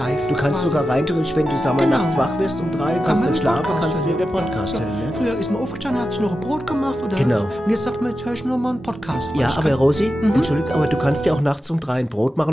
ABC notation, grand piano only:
X:1
M:3/4
L:1/16
Q:1/4=78
K:E
V:1 name="Grand piano"
[FAd]4 [FAc]4 [cfa] g e f | g4 [Bdf]4 [dfb]4 | [cf]4 [Ace]2 c2 [FBd]4 | [GBd]4 [GBe]6 z2 |
[K:Em] [Aa]6 [Gg]2 [Ff]4 |]
V:2 name="Grand piano" clef=bass
(3A,,,2 C2 D2 (3C2 A,,2 C2 (3F,2 G,2 F,2 | (3B,,,2 B,2 C2 (3B,2 F,,2 B,2 (3F,2 G,2 F,2 | (3C,,2 E,2 [G,C]2 (3A,,,2 F,2 [A,C]2 (3B,,,2 F,2 [F,B,]2 | (3E,,2 G,2 A,2 (3G,2 B,,2 G,2 (3E,2 F,2 E,2 |
[K:Em] [E,,,E,,]2 B,,2 [E,G,B,]2 E,2 [E,G,B,]2 B,,2 |]